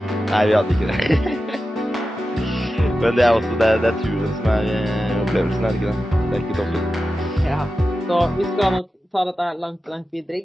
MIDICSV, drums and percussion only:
0, 0, Header, 1, 2, 480
1, 0, Start_track
1, 0, Tempo, 833333
1, 1605, Time_signature, 4, 2, 24, 8
1, 5068, End_track
2, 0, Start_track
2, 0, Title_t, "Drums"
2, 51, Note_on_c, 9, 42, 55
2, 53, Note_on_c, 9, 39, 37
2, 55, Note_on_c, 9, 54, 35
2, 109, Note_off_c, 9, 42, 0
2, 111, Note_off_c, 9, 39, 0
2, 113, Note_off_c, 9, 54, 0
2, 164, Note_on_c, 9, 42, 75
2, 164, Note_on_c, 9, 54, 28
2, 165, Note_on_c, 9, 39, 127
2, 221, Note_off_c, 9, 42, 0
2, 222, Note_off_c, 9, 39, 0
2, 222, Note_off_c, 9, 54, 0
2, 291, Note_on_c, 9, 42, 57
2, 349, Note_off_c, 9, 42, 0
2, 401, Note_on_c, 9, 42, 96
2, 404, Note_on_c, 9, 36, 115
2, 406, Note_on_c, 9, 54, 63
2, 459, Note_off_c, 9, 42, 0
2, 461, Note_off_c, 9, 36, 0
2, 464, Note_off_c, 9, 54, 0
2, 533, Note_on_c, 9, 42, 59
2, 533, Note_on_c, 9, 54, 40
2, 590, Note_off_c, 9, 54, 0
2, 591, Note_off_c, 9, 42, 0
2, 643, Note_on_c, 9, 36, 126
2, 643, Note_on_c, 9, 54, 30
2, 646, Note_on_c, 9, 42, 83
2, 700, Note_off_c, 9, 54, 0
2, 701, Note_off_c, 9, 36, 0
2, 704, Note_off_c, 9, 42, 0
2, 771, Note_on_c, 9, 42, 65
2, 828, Note_off_c, 9, 42, 0
2, 883, Note_on_c, 9, 54, 60
2, 888, Note_on_c, 9, 42, 92
2, 940, Note_off_c, 9, 54, 0
2, 945, Note_off_c, 9, 42, 0
2, 1014, Note_on_c, 9, 42, 56
2, 1015, Note_on_c, 9, 54, 35
2, 1071, Note_off_c, 9, 42, 0
2, 1073, Note_off_c, 9, 54, 0
2, 1124, Note_on_c, 9, 42, 81
2, 1124, Note_on_c, 9, 54, 26
2, 1125, Note_on_c, 9, 39, 119
2, 1181, Note_off_c, 9, 42, 0
2, 1181, Note_off_c, 9, 54, 0
2, 1182, Note_off_c, 9, 39, 0
2, 1257, Note_on_c, 9, 42, 65
2, 1315, Note_off_c, 9, 42, 0
2, 1361, Note_on_c, 9, 54, 73
2, 1366, Note_on_c, 9, 42, 110
2, 1418, Note_off_c, 9, 54, 0
2, 1423, Note_off_c, 9, 42, 0
2, 1493, Note_on_c, 9, 54, 36
2, 1494, Note_on_c, 9, 42, 57
2, 1550, Note_off_c, 9, 54, 0
2, 1552, Note_off_c, 9, 42, 0
2, 1600, Note_on_c, 9, 42, 72
2, 1600, Note_on_c, 9, 54, 25
2, 1603, Note_on_c, 9, 36, 127
2, 1657, Note_off_c, 9, 42, 0
2, 1658, Note_off_c, 9, 54, 0
2, 1661, Note_off_c, 9, 36, 0
2, 1729, Note_on_c, 9, 42, 51
2, 1787, Note_off_c, 9, 42, 0
2, 1841, Note_on_c, 9, 54, 60
2, 1844, Note_on_c, 9, 42, 101
2, 1898, Note_off_c, 9, 54, 0
2, 1901, Note_off_c, 9, 42, 0
2, 1973, Note_on_c, 9, 42, 57
2, 1973, Note_on_c, 9, 54, 38
2, 2030, Note_off_c, 9, 42, 0
2, 2031, Note_off_c, 9, 54, 0
2, 2083, Note_on_c, 9, 42, 79
2, 2084, Note_on_c, 9, 39, 120
2, 2084, Note_on_c, 9, 54, 26
2, 2141, Note_off_c, 9, 42, 0
2, 2141, Note_off_c, 9, 54, 0
2, 2142, Note_off_c, 9, 39, 0
2, 2216, Note_on_c, 9, 42, 55
2, 2274, Note_off_c, 9, 42, 0
2, 2323, Note_on_c, 9, 42, 95
2, 2325, Note_on_c, 9, 54, 60
2, 2381, Note_off_c, 9, 42, 0
2, 2383, Note_off_c, 9, 54, 0
2, 2453, Note_on_c, 9, 54, 36
2, 2454, Note_on_c, 9, 42, 62
2, 2510, Note_off_c, 9, 54, 0
2, 2512, Note_off_c, 9, 42, 0
2, 2561, Note_on_c, 9, 54, 27
2, 2563, Note_on_c, 9, 36, 127
2, 2564, Note_on_c, 9, 42, 78
2, 2619, Note_off_c, 9, 54, 0
2, 2621, Note_off_c, 9, 36, 0
2, 2622, Note_off_c, 9, 42, 0
2, 2690, Note_on_c, 9, 42, 63
2, 2747, Note_off_c, 9, 42, 0
2, 2799, Note_on_c, 9, 54, 59
2, 2805, Note_on_c, 9, 42, 86
2, 2856, Note_off_c, 9, 54, 0
2, 2862, Note_off_c, 9, 42, 0
2, 2931, Note_on_c, 9, 54, 35
2, 2932, Note_on_c, 9, 42, 59
2, 2989, Note_off_c, 9, 42, 0
2, 2989, Note_off_c, 9, 54, 0
2, 3044, Note_on_c, 9, 39, 126
2, 3045, Note_on_c, 9, 54, 25
2, 3046, Note_on_c, 9, 42, 83
2, 3102, Note_off_c, 9, 39, 0
2, 3102, Note_off_c, 9, 54, 0
2, 3103, Note_off_c, 9, 42, 0
2, 3175, Note_on_c, 9, 42, 59
2, 3233, Note_off_c, 9, 42, 0
2, 3278, Note_on_c, 9, 42, 100
2, 3284, Note_on_c, 9, 54, 67
2, 3335, Note_off_c, 9, 42, 0
2, 3341, Note_off_c, 9, 54, 0
2, 3410, Note_on_c, 9, 42, 65
2, 3414, Note_on_c, 9, 54, 39
2, 3468, Note_off_c, 9, 42, 0
2, 3472, Note_off_c, 9, 54, 0
2, 3522, Note_on_c, 9, 54, 25
2, 3524, Note_on_c, 9, 36, 127
2, 3526, Note_on_c, 9, 42, 70
2, 3580, Note_off_c, 9, 54, 0
2, 3581, Note_off_c, 9, 36, 0
2, 3583, Note_off_c, 9, 42, 0
2, 3652, Note_on_c, 9, 42, 63
2, 3710, Note_off_c, 9, 42, 0
2, 3766, Note_on_c, 9, 42, 91
2, 3766, Note_on_c, 9, 54, 59
2, 3824, Note_off_c, 9, 42, 0
2, 3824, Note_off_c, 9, 54, 0
2, 3887, Note_on_c, 9, 42, 59
2, 3891, Note_on_c, 9, 39, 36
2, 3892, Note_on_c, 9, 54, 38
2, 3945, Note_off_c, 9, 42, 0
2, 3949, Note_off_c, 9, 39, 0
2, 3950, Note_off_c, 9, 54, 0
2, 4001, Note_on_c, 9, 54, 26
2, 4003, Note_on_c, 9, 39, 124
2, 4004, Note_on_c, 9, 42, 76
2, 4059, Note_off_c, 9, 54, 0
2, 4060, Note_off_c, 9, 39, 0
2, 4061, Note_off_c, 9, 42, 0
2, 4135, Note_on_c, 9, 42, 60
2, 4193, Note_off_c, 9, 42, 0
2, 4244, Note_on_c, 9, 36, 113
2, 4244, Note_on_c, 9, 54, 60
2, 4247, Note_on_c, 9, 42, 90
2, 4301, Note_off_c, 9, 36, 0
2, 4302, Note_off_c, 9, 54, 0
2, 4305, Note_off_c, 9, 42, 0
2, 4371, Note_on_c, 9, 54, 38
2, 4375, Note_on_c, 9, 42, 54
2, 4429, Note_off_c, 9, 54, 0
2, 4432, Note_off_c, 9, 42, 0
2, 4484, Note_on_c, 9, 36, 125
2, 4486, Note_on_c, 9, 54, 26
2, 4487, Note_on_c, 9, 42, 82
2, 4542, Note_off_c, 9, 36, 0
2, 4543, Note_off_c, 9, 54, 0
2, 4544, Note_off_c, 9, 42, 0
2, 4612, Note_on_c, 9, 42, 60
2, 4670, Note_off_c, 9, 42, 0
2, 4723, Note_on_c, 9, 54, 62
2, 4726, Note_on_c, 9, 42, 87
2, 4781, Note_off_c, 9, 54, 0
2, 4784, Note_off_c, 9, 42, 0
2, 4856, Note_on_c, 9, 54, 39
2, 4857, Note_on_c, 9, 42, 53
2, 4914, Note_off_c, 9, 54, 0
2, 4915, Note_off_c, 9, 42, 0
2, 4961, Note_on_c, 9, 54, 25
2, 4965, Note_on_c, 9, 39, 119
2, 4965, Note_on_c, 9, 42, 68
2, 5019, Note_off_c, 9, 54, 0
2, 5022, Note_off_c, 9, 42, 0
2, 5023, Note_off_c, 9, 39, 0
2, 5068, End_track
0, 0, End_of_file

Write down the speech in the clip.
Nei, vi hadde ikke det. Men det er også det, det er turen som er eh, opplevelsen, er det ikke det? Det er ikke toppen. Ja. Så vi skal nok ta dette langt, langt videre.